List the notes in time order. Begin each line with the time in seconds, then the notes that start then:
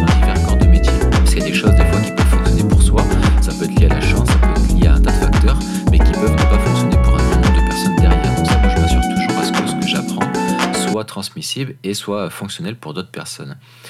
Already playing: F#3 B3 C#4 E4 A4 A5
0.09 F#5, kick, clap, closed hi-hat, muted conga, cabasa
0.22 B3 C#4 E4 F#4, closed hi-hat, high conga, cabasa
0.35 E2, cross-stick, open hi-hat
0.48 B1 D#5, muted clean electric guitar stroke, closed hi-hat, muted conga, cabasa
0.61 B1 F#3 B3 C#4 E4 A4 E5, kick, closed hi-hat, cabasa
0.74 closed hi-hat, muted conga, high conga, cabasa
0.88 B3 C#4 E4 A4, open hi-hat
1.00 B1 F#3 B3 C#4 E4 A4, cross-stick, closed hi-hat, cabasa
1.14 kick, clap, closed hi-hat, muted conga, high conga, cabasa
1.27 muted clean electric guitar stroke, closed hi-hat, low conga, cabasa
1.40 D#5, muted clean electric guitar stroke, open hi-hat, muted conga
1.54 open hi-hat, high conga, cabasa
1.66 A2 E5, kick, closed hi-hat, cabasa
1.80 E2 B3 C#4 E4 A4, closed hi-hat, muted conga, cabasa
1.93 A2, cross-stick, open hi-hat, high conga
2.06 closed hi-hat, muted conga, cabasa
2.19 kick, clap, closed hi-hat, cabasa
2.32 B3 C#4 E4 A4, closed hi-hat, high conga, cabasa
2.45 A1 F#3 B3 C#4 E4 A4, cross-stick, open hi-hat, muted conga
2.59 G#2, muted clean electric guitar stroke, closed hi-hat, cabasa
2.72 F#1 F#3 A3 C#4 D#4 G#4, kick, closed hi-hat, cabasa
2.85 closed hi-hat, high conga, cabasa
2.98 A3 D#4 F#4 G#4, open hi-hat, muted conga
3.10 F#1 F#3 A3 C#4 D#4 G#5, cross-stick, clap, closed hi-hat, cabasa
3.24 kick, clap, closed hi-hat, muted conga, high conga, cabasa
3.37 muted clean electric guitar stroke, closed hi-hat, cabasa
3.50 muted clean electric guitar stroke, open hi-hat
3.64 closed hi-hat, muted conga, high conga, cabasa
3.77 A1, kick, closed hi-hat, cabasa
3.90 A3 D#4 F#4 A4, closed hi-hat, muted conga, cabasa
4.03 F#1, cross-stick, open hi-hat, high conga
4.16 B1, closed hi-hat, low conga, cabasa
4.29 kick, clap, closed hi-hat, muted conga, cabasa
4.43 A3 D#4 F#4 G#4, closed hi-hat, high conga, cabasa
4.56 A1, cross-stick, open hi-hat, muted conga
4.69 F#1, muted clean electric guitar stroke, closed hi-hat, cabasa
4.82 F#1 F#3 A3 C#4 D#4 G#4, kick, closed hi-hat, cabasa
4.95 closed hi-hat, muted conga, high conga, cabasa
5.08 A3 D#4 F#4 G#4, open hi-hat
5.20 F#1 F#3 A3 C#4 D#4 G#5, cross-stick, closed hi-hat, muted conga, cabasa
5.35 kick, clap, closed hi-hat, high conga, cabasa
5.47 muted clean electric guitar stroke, closed hi-hat, low conga, cabasa
5.61 muted clean electric guitar stroke, open hi-hat, muted conga
5.74 open hi-hat, high conga, cabasa
5.87 D#2, kick, closed hi-hat, muted conga, cabasa
6.00 B1 A3 D#4 F#4 G#4, closed hi-hat, cabasa
6.13 C#5 D#5, cross-stick, open hi-hat, high conga
6.27 D#2, closed hi-hat, muted conga, cabasa
6.40 F#5, kick, clap, closed hi-hat, cabasa
6.53 A3 D#4 F#4 G#4, closed hi-hat, muted conga, high conga, cabasa
6.66 B2 F#3 B3 C#4 E4 A4 A5, cross-stick, open hi-hat
6.79 closed hi-hat, cabasa
6.92 B1 F#3 B3 C#4 E4 A4 C#5, kick, closed hi-hat, muted conga, cabasa
7.06 closed hi-hat, high conga, cabasa
7.19 B3 C#4 E4 F#4, open hi-hat, muted conga
7.31 B1 F#3 B3 C#4 E4 A4 F#5, cross-stick, clap, closed hi-hat, cabasa
7.45 A5, kick, clap, closed hi-hat, high conga, cabasa
7.58 muted clean electric guitar stroke, closed hi-hat, muted conga, cabasa
7.71 muted clean electric guitar stroke, open hi-hat
7.85 closed hi-hat, muted conga, high conga, cabasa
7.98 E2 F#5, kick, closed hi-hat, cabasa
8.11 B3 C#4 E4 A4, closed hi-hat, cabasa
8.24 B1, cross-stick, open hi-hat, muted conga, high conga
8.37 E2, closed hi-hat, low conga, cabasa
8.50 kick, clap, closed hi-hat, muted conga, cabasa
8.63 B3 C#4 E4 B4, closed hi-hat, high conga, cabasa
8.76 E2, cross-stick, open hi-hat
8.90 B1, muted clean electric guitar stroke, closed hi-hat, muted conga, cabasa
9.03 F#3 A3 B3 C#4 E4, closed hi-hat, cabasa
9.16 closed hi-hat, muted conga, high conga, cabasa
9.29 B3 C#4 E4 A4, open hi-hat
9.42 F#3 A3 B3 C#4 E4, cross-stick, clap, closed hi-hat, cabasa
9.56 clap, closed hi-hat, muted conga, high conga, cabasa
9.69 muted clean electric guitar stroke, closed hi-hat, low conga, cabasa
9.82 muted clean electric guitar stroke, open hi-hat, muted conga
9.95 open hi-hat, high conga, cabasa
10.08 closed hi-hat, cabasa
10.21 B3 C#4 E4 A4, closed hi-hat, muted conga, cabasa
10.34 F#3 B3 C#4 E4 A4 A5, cross-stick, open hi-hat, high conga
10.47 F#3 B3 C#4 E4 B4, closed hi-hat, muted conga, cabasa
10.61 F#5, clap, closed hi-hat, cabasa
10.74 B3 C#4 E4 A4, closed hi-hat, high conga, cabasa
10.87 cross-stick, open hi-hat, muted conga